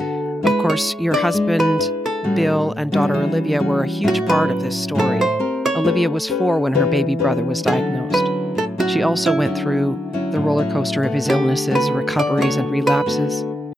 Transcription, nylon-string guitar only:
0.00 0.42 D3 medium
0.00 0.40 B3 medium
0.00 0.40 F#4 medium
0.00 0.41 A4 medium
0.43 1.31 G#3 medium
0.43 0.88 D4 soft
0.43 0.89 E4 soft
0.43 0.89 B4 soft
1.11 1.75 D4 medium
1.11 1.76 E4 medium
1.11 1.76 B4 medium
1.34 2.22 G#3 medium
1.78 2.20 D4 soft
1.78 2.21 E4 soft
1.78 2.21 B4 medium
2.24 3.12 A2 medium
2.24 2.69 G3 medium
2.24 2.69 C#4 medium
2.24 2.69 F#4 medium
2.92 3.56 G3 medium
2.92 3.56 C#4 medium
2.92 3.56 F#4 medium
3.14 4.02 E3 medium
3.59 4.01 G3 soft
3.59 4.01 C#4 soft
3.59 4.01 F#4 medium
4.04 4.92 A2 medium
4.04 4.17 F#3 soft
4.04 4.18 C#4 medium
4.04 4.18 E4 medium
4.27 4.91 F#3 medium
4.27 4.91 C#4 medium
4.27 4.92 E4 medium
4.95 5.38 A2 medium
4.95 5.24 F#3 medium
4.95 5.24 C#4 medium
4.95 5.24 E4 medium
5.39 5.81 C4 soft
5.39 5.81 G4 medium
5.39 5.81 A#4 medium
5.84 6.72 A3 medium
5.84 6.13 C#4 soft
5.84 6.14 G4 soft
5.84 6.14 B4 medium
6.29 6.71 C#4 medium
6.29 6.71 G4 soft
6.29 6.72 B4 medium
6.74 7.63 E3 medium
6.74 7.04 C#4 medium
6.74 7.04 G4 medium
6.74 7.04 B4 medium
7.19 7.61 C#4 medium
7.19 7.61 G4 medium
7.19 7.61 B4 medium
7.65 8.53 D3 medium
7.65 7.94 F#3 medium
7.65 7.94 C#4 medium
7.65 7.95 E4 medium
8.10 8.74 F#3 medium
8.10 8.74 C#4 medium
8.10 8.74 E4 medium
8.55 9.43 A2 medium
8.78 9.42 F#3 medium
8.78 9.42 C#4 medium
8.78 9.42 E4 medium
9.45 10.33 D3 medium
9.45 10.09 F#3 soft
9.45 10.09 C#4 medium
9.45 10.09 E4 medium
10.13 10.54 F#3 medium
10.13 10.55 C#4 medium
10.13 10.55 E4 medium
10.36 11.23 A2 medium
10.58 10.99 F#3 medium
10.58 11.00 C#4 medium
10.58 11.00 E4 medium
11.03 11.67 A3 medium
11.03 11.67 B3 medium
11.25 12.13 D3 medium
11.71 12.15 A3 medium
11.71 12.15 B3 medium
11.71 12.16 F#4 medium
12.15 13.03 D3 medium
12.37 13.02 A3 medium
12.37 13.02 B3 medium
12.37 13.02 F#4 medium
13.06 13.73 D3 medium
13.06 13.51 A3 medium
13.06 13.51 B3 soft
13.06 13.51 F#4 medium

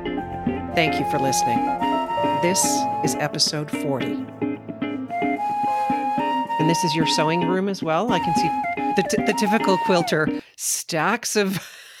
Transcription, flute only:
0.73 1.01 F5 medium
0.99 1.79 G#5 loud
1.80 2.07 A#5 loud
2.07 2.64 A#5 loud
2.63 3.18 G#5 medium
5.10 5.35 F5 medium
5.38 6.21 G#5 loud
6.19 6.46 A#5 loud
6.48 6.98 A#5 loud
7.01 7.52 A#5 medium
8.09 8.25 A#5 loud
8.23 8.65 G#5 loud
8.64 8.77 F5 loud
8.77 9.07 G#5 medium
9.06 9.20 D5 medium
9.18 9.34 F5 medium
9.32 9.45 A#5 loud
9.45 9.58 G#5 medium
9.60 10.10 A#5 loud

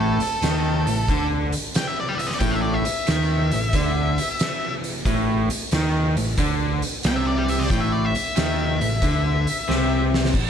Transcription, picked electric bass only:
0.00 0.17 A1 medium
0.21 muted picked electric bass stroke soft
0.42 0.84 D#2 medium
0.87 1.07 A1 medium
1.09 1.50 D2 medium
2.40 2.82 A1 loud
2.88 muted picked electric bass stroke soft
3.09 3.49 D#2 medium
3.53 3.73 A1 medium
3.74 4.15 D2 medium
5.05 5.47 A1 medium
5.51 muted picked electric bass stroke soft
5.72 6.14 D#2 medium
6.17 6.37 A1 medium
6.38 6.79 D2 medium
7.05 7.67 C2 medium
7.70 8.12 A1 medium
8.16 muted picked electric bass stroke soft
8.38 8.78 D#2 medium
8.82 9.01 A1 medium
9.02 9.43 D2 medium
9.69 10.31 C2 medium
10.34 10.49 A1 medium

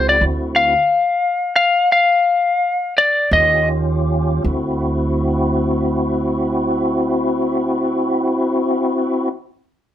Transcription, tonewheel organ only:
0.00 0.18 C4 medium
0.00 0.19 E4 medium
0.00 0.18 F#4 medium
0.21 0.74 C4 medium
0.21 0.74 E4 medium
0.21 0.75 F#4 medium
3.33 4.43 C#4 medium
3.33 4.44 F4 medium
3.33 4.43 G4 medium
4.45 9.29 C4 medium
4.45 9.29 E4 medium
4.45 9.29 F#4 medium

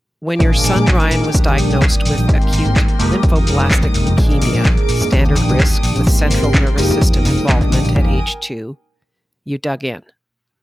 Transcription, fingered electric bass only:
0.40 0.60 A#1 loud
0.64 0.74 A#2 medium
0.76 0.85 A#2 loud
0.87 0.98 A#1 loud
1.11 1.21 A#2 medium
1.34 1.54 D#2 medium
1.58 1.82 A#1 medium
1.82 1.92 D#2 medium
2.05 2.16 A#1 loud
2.17 2.27 A#1 medium
2.29 2.49 G#2 loud
2.53 2.63 G#1 medium
2.65 2.74 G#1 loud
2.76 2.86 G#2 loud
3.00 3.10 F1 medium
3.23 3.43 F2 medium
3.47 3.72 F1 medium
3.71 3.81 F2 medium
3.95 4.05 F1 medium
4.07 4.16 F1 medium
4.18 4.38 A#1 loud
4.42 4.52 A#2 medium
4.54 4.63 A#2 loud
4.65 4.76 A#1 loud
4.89 4.99 A#2 loud
5.12 5.32 D#2 medium
5.36 5.60 A#1 medium
5.60 5.70 D#2 medium
5.83 5.94 A#1 loud
5.96 6.05 A#1 medium
6.07 6.27 G#2 loud
6.30 6.41 G#1 medium
6.43 6.52 G#1 loud
6.54 6.64 G#2 loud
6.78 6.88 F1 loud
7.01 7.21 F2 medium
7.25 7.35 F1 medium
7.37 muted fingered electric bass stroke soft
7.49 7.59 D#2 medium
7.72 7.83 A#1 medium
7.85 7.94 A#1 medium
7.96 8.18 F2 medium

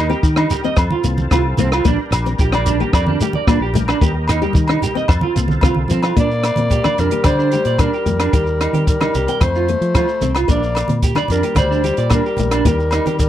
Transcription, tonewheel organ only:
0.00 0.77 D#4 medium
0.00 0.77 G4 medium
0.00 0.74 A#4 medium
0.78 1.84 C4 medium
0.78 1.85 F4 medium
0.78 1.85 A4 medium
1.85 3.99 D4 medium
1.85 3.99 G4 medium
1.85 5.06 A#4 medium
4.04 5.09 D#4 medium
4.04 5.09 G4 medium
5.09 6.17 C4 medium
5.09 6.16 F4 medium
5.09 6.16 A4 medium

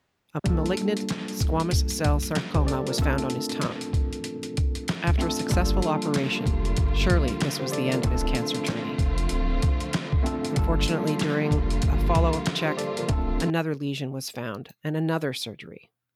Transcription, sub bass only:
5.52 5.80 G1 loud
6.46 6.74 F1 loud
6.78 7.06 G1 medium
8.04 8.32 D1 loud
8.99 9.27 F1 medium
9.31 9.59 D1 loud
10.57 10.85 G1 loud
11.51 11.79 F1 loud
11.83 12.11 G1 loud
13.10 13.38 D1 loud

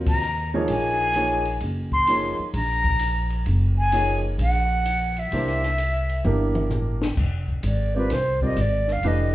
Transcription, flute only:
0.09 0.51 A#5 loud
0.70 1.58 G#5 loud
1.93 2.36 C6 loud
2.55 3.43 A#5 loud
3.78 4.21 G#5 loud
4.42 5.21 F#5 loud
5.19 6.72 E5 loud
7.67 7.95 D5 medium
7.97 8.14 B4 medium
8.13 8.43 C5 medium
8.45 8.63 D#5 medium
8.61 8.94 D5 medium
8.92 9.09 F5 medium
9.08 9.34 D#5 medium

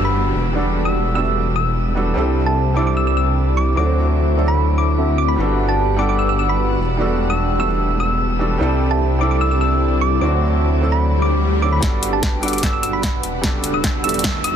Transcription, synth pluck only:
0.05 0.19 B5 medium
0.85 1.00 E6 medium
1.15 1.30 E6 medium
1.56 2.12 E6 medium
2.46 2.61 A5 medium
2.77 2.83 D6 medium
2.87 2.93 D6 medium
2.97 3.03 E6 medium
3.07 3.13 E6 medium
3.17 3.25 E6 medium
3.57 3.72 D6 medium
3.77 4.18 D6 medium
4.48 4.63 B5 medium
4.78 4.93 D6 medium
5.18 5.26 D6 medium
5.28 5.42 B5 medium
5.69 5.83 A5 medium
5.99 6.05 D6 medium
6.09 6.15 D6 medium
6.19 6.25 E6 medium
6.29 6.35 E6 medium
6.39 6.47 E6 medium
6.49 6.64 B5 medium
7.30 7.44 E6 medium
7.60 7.75 E6 medium
8.00 8.56 E6 medium
8.91 9.05 A5 medium
9.21 9.27 D6 medium
9.31 9.37 D6 medium
9.41 9.47 E6 medium
9.51 9.58 E6 medium
9.61 9.69 E6 medium
10.01 10.16 D6 medium
10.21 10.62 D6 medium
10.92 11.07 B5 medium
11.22 11.37 D6 medium
11.62 11.71 D6 medium
11.73 11.83 B5 medium
12.13 12.28 A5 medium
12.43 12.49 D6 medium
12.53 12.59 D6 medium
12.63 12.70 E6 medium
12.73 12.80 E6 medium
12.83 12.91 E6 medium
12.93 13.08 B5 medium
13.74 13.89 E6 medium
14.04 14.19 E6 medium
14.44 14.55 E6 medium

